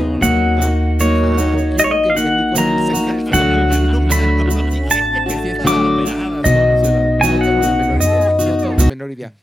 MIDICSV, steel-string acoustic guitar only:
0, 0, Header, 1, 2, 480
1, 0, Start_track
1, 0, Tempo, 777807
1, 135, Time_signature, 4, 2, 24, 8
1, 5490, End_track
2, 0, Start_track
2, 0, Title_t, "Steel-string acoustic guitar"
2, 0, Program_c, 0, 25
2, 0, Note_on_c, 0, 54, 40
2, 0, Note_on_c, 0, 59, 46
2, 0, Note_on_c, 0, 63, 46
2, 0, Note_on_c, 0, 68, 46
2, 124, Note_off_c, 0, 54, 0
2, 126, Note_on_c, 0, 51, 61
2, 129, Note_off_c, 0, 59, 0
2, 129, Note_off_c, 0, 63, 0
2, 130, Note_off_c, 0, 68, 0
2, 131, Note_on_c, 0, 54, 69
2, 132, Note_on_c, 0, 58, 64
2, 136, Note_on_c, 0, 66, 70
2, 137, Note_on_c, 0, 63, 72
2, 363, Note_off_c, 0, 66, 0
2, 370, Note_off_c, 0, 51, 0
2, 371, Note_on_c, 0, 66, 42
2, 373, Note_off_c, 0, 54, 0
2, 373, Note_off_c, 0, 58, 0
2, 373, Note_off_c, 0, 63, 0
2, 381, Note_on_c, 0, 63, 42
2, 391, Note_on_c, 0, 58, 38
2, 610, Note_on_c, 0, 51, 68
2, 611, Note_off_c, 0, 58, 0
2, 613, Note_off_c, 0, 66, 0
2, 614, Note_off_c, 0, 63, 0
2, 616, Note_on_c, 0, 54, 74
2, 618, Note_on_c, 0, 58, 74
2, 621, Note_on_c, 0, 63, 74
2, 623, Note_on_c, 0, 66, 73
2, 841, Note_off_c, 0, 66, 0
2, 848, Note_on_c, 0, 66, 47
2, 852, Note_off_c, 0, 51, 0
2, 852, Note_off_c, 0, 63, 0
2, 855, Note_off_c, 0, 54, 0
2, 856, Note_off_c, 0, 58, 0
2, 859, Note_on_c, 0, 63, 45
2, 869, Note_on_c, 0, 58, 36
2, 1322, Note_off_c, 0, 66, 0
2, 1325, Note_on_c, 0, 66, 45
2, 1328, Note_off_c, 0, 63, 0
2, 1335, Note_off_c, 0, 58, 0
2, 1336, Note_on_c, 0, 63, 41
2, 1343, Note_on_c, 0, 58, 39
2, 1570, Note_off_c, 0, 66, 0
2, 1571, Note_off_c, 0, 58, 0
2, 1572, Note_on_c, 0, 51, 69
2, 1573, Note_off_c, 0, 63, 0
2, 1575, Note_on_c, 0, 54, 73
2, 1579, Note_on_c, 0, 58, 74
2, 1580, Note_on_c, 0, 63, 70
2, 1585, Note_on_c, 0, 66, 78
2, 1803, Note_off_c, 0, 66, 0
2, 1810, Note_on_c, 0, 66, 52
2, 1813, Note_off_c, 0, 51, 0
2, 1815, Note_off_c, 0, 54, 0
2, 1816, Note_off_c, 0, 63, 0
2, 1817, Note_off_c, 0, 58, 0
2, 1823, Note_on_c, 0, 63, 46
2, 1830, Note_on_c, 0, 58, 43
2, 2047, Note_on_c, 0, 50, 65
2, 2051, Note_off_c, 0, 58, 0
2, 2051, Note_on_c, 0, 54, 67
2, 2053, Note_off_c, 0, 66, 0
2, 2054, Note_on_c, 0, 57, 72
2, 2057, Note_off_c, 0, 63, 0
2, 2060, Note_on_c, 0, 62, 68
2, 2061, Note_on_c, 0, 66, 74
2, 2280, Note_off_c, 0, 66, 0
2, 2287, Note_on_c, 0, 66, 50
2, 2290, Note_off_c, 0, 62, 0
2, 2291, Note_off_c, 0, 50, 0
2, 2293, Note_off_c, 0, 54, 0
2, 2294, Note_off_c, 0, 57, 0
2, 2298, Note_on_c, 0, 62, 45
2, 2307, Note_on_c, 0, 57, 40
2, 2525, Note_off_c, 0, 57, 0
2, 2525, Note_on_c, 0, 50, 67
2, 2527, Note_off_c, 0, 62, 0
2, 2529, Note_on_c, 0, 54, 71
2, 2531, Note_off_c, 0, 66, 0
2, 2532, Note_on_c, 0, 57, 69
2, 2535, Note_on_c, 0, 62, 77
2, 2540, Note_on_c, 0, 66, 79
2, 2756, Note_off_c, 0, 66, 0
2, 2763, Note_on_c, 0, 66, 44
2, 2768, Note_off_c, 0, 62, 0
2, 2770, Note_off_c, 0, 50, 0
2, 2772, Note_off_c, 0, 54, 0
2, 2773, Note_off_c, 0, 57, 0
2, 2776, Note_on_c, 0, 62, 42
2, 2783, Note_on_c, 0, 57, 43
2, 3244, Note_off_c, 0, 66, 0
2, 3246, Note_on_c, 0, 66, 51
2, 3247, Note_off_c, 0, 62, 0
2, 3254, Note_on_c, 0, 62, 44
2, 3255, Note_off_c, 0, 57, 0
2, 3262, Note_on_c, 0, 57, 38
2, 3479, Note_off_c, 0, 57, 0
2, 3482, Note_on_c, 0, 50, 75
2, 3485, Note_off_c, 0, 62, 0
2, 3486, Note_on_c, 0, 54, 75
2, 3486, Note_on_c, 0, 57, 81
2, 3487, Note_off_c, 0, 66, 0
2, 3492, Note_on_c, 0, 62, 73
2, 3494, Note_on_c, 0, 66, 84
2, 3720, Note_off_c, 0, 66, 0
2, 3727, Note_on_c, 0, 66, 45
2, 3728, Note_off_c, 0, 50, 0
2, 3730, Note_off_c, 0, 54, 0
2, 3731, Note_off_c, 0, 57, 0
2, 3731, Note_off_c, 0, 62, 0
2, 3738, Note_on_c, 0, 62, 49
2, 3746, Note_on_c, 0, 57, 43
2, 3971, Note_off_c, 0, 66, 0
2, 3973, Note_on_c, 0, 47, 68
2, 3976, Note_off_c, 0, 62, 0
2, 3978, Note_off_c, 0, 57, 0
2, 3978, Note_on_c, 0, 54, 64
2, 3981, Note_on_c, 0, 59, 76
2, 3981, Note_on_c, 0, 63, 76
2, 3989, Note_on_c, 0, 66, 69
2, 4206, Note_off_c, 0, 66, 0
2, 4214, Note_off_c, 0, 47, 0
2, 4214, Note_on_c, 0, 66, 45
2, 4216, Note_off_c, 0, 63, 0
2, 4217, Note_off_c, 0, 54, 0
2, 4218, Note_off_c, 0, 59, 0
2, 4224, Note_on_c, 0, 63, 43
2, 4230, Note_on_c, 0, 59, 39
2, 4454, Note_off_c, 0, 66, 0
2, 4455, Note_off_c, 0, 59, 0
2, 4458, Note_on_c, 0, 47, 69
2, 4459, Note_off_c, 0, 63, 0
2, 4462, Note_on_c, 0, 59, 78
2, 4463, Note_on_c, 0, 54, 68
2, 4467, Note_on_c, 0, 63, 71
2, 4470, Note_on_c, 0, 66, 80
2, 4687, Note_off_c, 0, 66, 0
2, 4695, Note_on_c, 0, 66, 50
2, 4697, Note_off_c, 0, 47, 0
2, 4699, Note_off_c, 0, 54, 0
2, 4699, Note_off_c, 0, 59, 0
2, 4699, Note_off_c, 0, 63, 0
2, 4707, Note_on_c, 0, 63, 41
2, 4712, Note_on_c, 0, 59, 39
2, 5174, Note_off_c, 0, 66, 0
2, 5177, Note_on_c, 0, 66, 51
2, 5184, Note_off_c, 0, 59, 0
2, 5184, Note_off_c, 0, 63, 0
2, 5186, Note_on_c, 0, 63, 43
2, 5196, Note_on_c, 0, 59, 37
2, 5416, Note_off_c, 0, 66, 0
2, 5419, Note_off_c, 0, 59, 0
2, 5419, Note_on_c, 0, 47, 66
2, 5421, Note_off_c, 0, 63, 0
2, 5423, Note_on_c, 0, 54, 74
2, 5427, Note_on_c, 0, 59, 73
2, 5429, Note_on_c, 0, 63, 76
2, 5432, Note_on_c, 0, 66, 81
2, 5490, Note_off_c, 0, 47, 0
2, 5490, Note_off_c, 0, 54, 0
2, 5490, Note_off_c, 0, 59, 0
2, 5490, Note_off_c, 0, 63, 0
2, 5490, Note_off_c, 0, 66, 0
2, 5490, End_track
0, 0, End_of_file